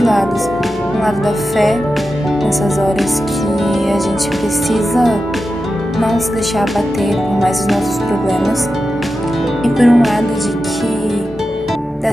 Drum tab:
SD |----o--------o--|----o--------o--|----o--------o--|----o--------o--|

SD |----o-----------|